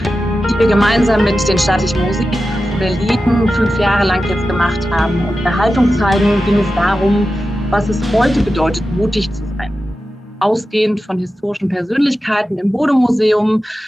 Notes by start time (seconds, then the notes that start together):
Already playing: G#3 A#3 D4 G#4
0.05 G#1 C3 G#3 D#4 G#4, kick, floor tom
0.43 G#4 A#4
0.62 G#1, floor tom
0.81 D#4 G#4, snare
1.19 C5, floor tom
1.57 G#1 G#4, kick, floor tom
1.95 D#4, kick
2.33 G#4, snare
2.71 D#4, floor tom
3.08 A#1 A#2 D3 F4 G#4, kick, floor tom
3.46 D4 A#4
3.66 A#1, floor tom
3.85 G#3 A#4
4.23 G#4, floor tom
4.61 A#1 D4
4.99 G#3, kick
5.37 D4
5.75 G#3, floor tom
6.08 G#3, ride
6.12 G#1 C3 G#3 A#3 D#4, kick
6.16 D#4 G#4
6.23 C5
8.02 snare
8.21 snare
8.40 kick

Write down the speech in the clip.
die wir gemeinsam mit den staatlichen Museen zu Berlin fünf Jahre lang jetzt gemacht haben. Und bei Haltung zeigen ging es darum, was es heute bedeutet, mutig zu sein ausgehend von historischen Persönlichkeiten im Bodemuseum,